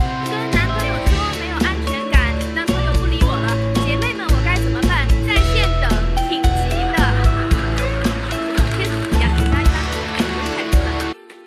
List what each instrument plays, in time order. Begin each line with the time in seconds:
Already playing: overdriven electric guitar C3 G3 C4 E4, twelve-string acoustic guitar C4, clean electric guitar F#5
0.00 upright bass C3, twelve-string acoustic guitar E4 G4 C5, overdriven electric guitar C5
0.24 twelve-string acoustic guitar C4 E4 G4 C5, overdriven electric guitar E4, ride, shaker
0.40 shaker
0.52 upright bass A1, twelve-string acoustic guitar C3 G3 C4 E4 G4 C5, overdriven electric guitar C5, snare, ride, shaker
0.69 clean electric guitar E5
0.79 twelve-string acoustic guitar C4 E4 G4 C5, overdriven electric guitar G4, ride, shaker
0.84 clean electric guitar D5
0.94 shaker
1.06 upright bass D2, twelve-string acoustic guitar D3 F#3 A3 D4 E4, kick, crash, shaker
1.33 twelve-string acoustic guitar A3 D4 E4, ride, shaker
1.60 twelve-string acoustic guitar F#3 A3 D4 E4, snare, ride, shaker
1.86 twelve-string acoustic guitar A3 D4 E4, clean electric guitar C#5, ride, shaker
2.13 upright bass D2, twelve-string acoustic guitar D3 F#3 A3 D4 E4, kick, ride, shaker
2.39 twelve-string acoustic guitar A3 D4 E4, ride, shaker
2.66 upright bass B1, twelve-string acoustic guitar F#3 A3 D4 E4, clean electric guitar D5, snare, ride, shaker
2.92 twelve-string acoustic guitar A3 D4 E4, kick, ride, shaker
3.20 upright bass A1, twelve-string acoustic guitar A2 E3 A3 C#4 E4, clean electric guitar C#5, kick, ride, shaker
3.48 twelve-string acoustic guitar A3 C#4 E4, ride, shaker
3.74 twelve-string acoustic guitar E3 A3 C#4 E4, clean electric guitar C#5, snare, ride, shaker
4.02 twelve-string acoustic guitar A3 C#4 E4, ride, shaker
4.29 upright bass A1, twelve-string acoustic guitar A2 E3 A3 C#4 E4, kick, ride, shaker
4.55 twelve-string acoustic guitar A3 C#4 E4, ride, shaker
4.82 upright bass A1, twelve-string acoustic guitar E3 A3 C#4 E4, snare, ride, shaker
5.09 twelve-string acoustic guitar A3 C#4 E4, kick, ride, shaker
5.36 upright bass E1, twelve-string acoustic guitar E2 B2 E3 G3 B3 E4, clean electric guitar E5, kick, crash, shaker
5.63 twelve-string acoustic guitar E3 G3 B3 E4, clean electric guitar E5, ride, shaker
5.89 twelve-string acoustic guitar E3 G3 B3 E4, snare, ride, shaker
6.17 twelve-string acoustic guitar E3 G3 B3 E4, clean electric guitar G5, ride, shaker
6.44 upright bass E1, twelve-string acoustic guitar E2 B2 E3 G3 B3 E4, clean electric guitar F#5, kick, ride, shaker
6.70 twelve-string acoustic guitar E3 G3 B3 E4, clean electric guitar F#5, ride, shaker
6.97 upright bass G#1, twelve-string acoustic guitar E3 G3 B3 E4, snare, ride, shaker
7.23 twelve-string acoustic guitar E3 G3 B3 E4, clean electric guitar E5, kick, ride, shaker
7.51 upright bass A1, twelve-string acoustic guitar A2 E3 A3 C#4 E4, kick, ride, shaker
7.77 twelve-string acoustic guitar A3 C#4 E4, clean electric guitar C#5, ride, shaker
8.04 twelve-string acoustic guitar E3 A3 C#4 E4, snare, ride, shaker
8.31 twelve-string acoustic guitar A3 C#4 E4, clean electric guitar E5, ride, shaker
8.57 upright bass A1, twelve-string acoustic guitar A2 E3 A3 C#4 E4, kick, ride, shaker
8.84 twelve-string acoustic guitar A3 C#4 E4, ride, shaker
9.11 upright bass C#2, twelve-string acoustic guitar E3 A3 C#4 E4, harmonica A5, snare, shaker
9.25 high tom
9.34 twelve-string acoustic guitar E4, harmonica F#5
9.38 twelve-string acoustic guitar A3 C#4, mid tom, shaker
9.51 harmonica E5, floor tom
9.64 upright bass D2, overdriven electric guitar D3 A3 D4 F#4, twelve-string acoustic guitar D3 F#3 A3 D4 E4, kick, crash, shaker
9.69 harmonica D5
9.86 harmonica B4
9.92 overdriven electric guitar D3 A3 D4 F#4, twelve-string acoustic guitar A3 D4 E4, ride, shaker
10.03 overdriven electric guitar D4 F#4, harmonica A4
10.08 overdriven electric guitar A3
10.18 overdriven electric guitar D3 A3 D4 F#4, twelve-string acoustic guitar F#3 A3 D4 E4, snare, ride, shaker
10.22 harmonica F#4
10.40 harmonica D4
10.45 overdriven electric guitar D3 A3 D4 F#4, twelve-string acoustic guitar A3 D4 E4, ride, shaker
10.59 overdriven electric guitar A3 D4 F#4
10.72 upright bass D2, twelve-string acoustic guitar D3 F#3 A3 D4 E4, kick, ride, shaker
10.85 overdriven electric guitar A3 D4 F#4
10.99 overdriven electric guitar D3 A3 D4 F#4, twelve-string acoustic guitar A3 D4 E4, ride, shaker